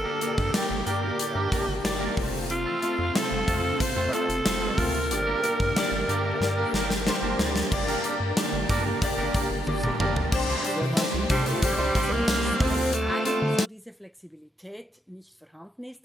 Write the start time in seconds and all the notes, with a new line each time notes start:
Already playing: G2 D3 A#3 D4 G4 A4 D5
0.05 A#3 D4 G4 A#4
0.21 A#3 D4 G4 A#4 D5, closed hi-hat
0.38 G2, muted clean electric guitar stroke, kick
0.53 A#3 D4 G4 D5, muted clean electric guitar stroke, snare, closed hi-hat
0.70 G1, muted clean electric guitar stroke
0.86 G2 A#3 D4 G4 A#4 D5, closed hi-hat
1.03 A#3 D4 G4 A#4
1.19 A#3 D4 G4 D5, muted clean electric guitar stroke, closed hi-hat
1.35 G2 A#3 D4 G4 A#4
1.51 A#3 D4 G4 A#4 D5, kick, closed hi-hat
1.68 G1, muted clean electric guitar stroke
1.84 G1 A#3 D4 G4 D5, muted clean electric guitar stroke, snare, closed hi-hat
2.00 A#3 D4 G4 A#4
2.17 F1 C3 A3 C4 F4 C5, kick, open hi-hat
2.34 muted clean electric guitar stroke
2.50 F4, muted clean electric guitar stroke, closed hi-hat
2.66 A3 C4 F4 A4
2.82 A3 C4 F4 A4 C5, closed hi-hat
2.98 F2, muted clean electric guitar stroke
3.14 A3 C4 F4 A4 C5, muted clean electric guitar stroke, snare, closed hi-hat
3.31 F1, muted clean electric guitar stroke
3.47 F2 A3 C4 F4 A4 C5, kick, closed hi-hat
3.63 A3 C4 F4 A4
3.80 A3 C4 F4 C5, muted clean electric guitar stroke, kick, closed hi-hat
3.96 F2 A3 C4 F4 A4
4.12 A3 C4 F4 A4 C5, closed hi-hat
4.29 F1, muted clean electric guitar stroke, closed hi-hat
4.45 F1 A3 C4 F4 C5, muted clean electric guitar stroke, snare, closed hi-hat
4.62 A3 C4 F4 A4
4.78 D2 A3 C4 F4 A4 A#4 C5, kick, open hi-hat
4.94 muted clean electric guitar stroke, closed hi-hat
5.10 G1 G2 D3 A#3 D4 G4 D5, muted clean electric guitar stroke, closed hi-hat
5.27 A#3 D4 G4 A#4
5.43 A#3 D4 G4 A#4 D5, closed hi-hat
5.60 G2, muted clean electric guitar stroke, kick
5.75 A#3 D4 G4 D5, muted clean electric guitar stroke, snare, closed hi-hat
5.92 G1, muted clean electric guitar stroke
6.08 G2 A#3 D4 G4 A#4 D5, closed hi-hat
6.25 A#3 D4 G4 A#4
6.40 G2 A#3 D4 G4 D5, muted clean electric guitar stroke, snare
6.57 A#3 D4 G4 A#4
6.73 G1 A#3 D4 G4 A#4 D5, snare
6.90 muted clean electric guitar stroke, snare
7.06 A#3 D4 G4 C5, muted clean electric guitar stroke, snare
7.22 G1 A#3 D4 G4 A#4
7.39 D2 A#3 D4 G4 D5, muted clean electric guitar stroke, snare
7.56 muted clean electric guitar stroke, snare
7.71 G1 G2 D3 A#3 D4 G4 D5, muted clean electric guitar stroke, kick, crash
7.88 A#3 D4 G4 A#4, closed hi-hat
8.04 A#3 D4 G4 A#4 D5, closed hi-hat
8.20 G2, muted clean electric guitar stroke
8.36 A#3 D4 G4 D5, muted clean electric guitar stroke, snare, closed hi-hat
8.53 G1, muted clean electric guitar stroke
8.69 G2 A#3 D4 G4 A#4 D5, kick, closed hi-hat
8.86 A#3 D4 G4
9.02 A#3 D4 G4 D5, kick, closed hi-hat
9.18 G1 A#3 D4 G4 A#4
9.34 A#3 D4 G4 A#4 D5, kick, closed hi-hat
9.51 G1
9.67 G1 A#3 D4 G4 D5, muted clean electric guitar stroke, high tom
9.83 A#3 D4 G4 A#4, mid tom
10.00 G1 A#3 D4 G4 A#4 D5, mid tom
10.16 muted clean electric guitar stroke, floor tom
10.32 C2 C3 D4 G4 C5 D5 C6, muted clean electric guitar stroke, kick, crash
10.49 G3 D4 G4 C5
10.64 G3 D4 G4 C5, closed hi-hat
10.81 C3, muted clean electric guitar stroke
10.97 D4 G4 C5, muted clean electric guitar stroke, snare, closed hi-hat, tambourine
11.13 C2, muted clean electric guitar stroke
11.29 C3 G3 D4 G4 C5, kick, closed hi-hat
11.46 G3 A3 D4 G4 A4 C5, closed hi-hat
11.62 G3 D4 G4 C5, muted clean electric guitar stroke, kick, closed hi-hat
11.79 C2 G3 D4 G4 C5
11.95 G3 D4 G4 C5, kick, closed hi-hat
12.11 C2 A#3 A#4, muted clean electric guitar stroke
12.27 C2 D4 G4 C5, muted clean electric guitar stroke, snare, closed hi-hat, tambourine
12.44 G3 D4 G4 C5
12.60 D2 D3 A3 C4 D4 F4 A4 C5 F5 D6, kick, open hi-hat
12.76 muted clean electric guitar stroke
12.93 A3 A4, muted clean electric guitar stroke, closed hi-hat
13.09 C4 F4 A4 C5
13.25 A3 C4 D4 F4 A4 C5, closed hi-hat
13.41 D3, muted clean electric guitar stroke
13.57 A3 C4 D4 F4 C5, muted clean electric guitar stroke, snare, closed hi-hat, tambourine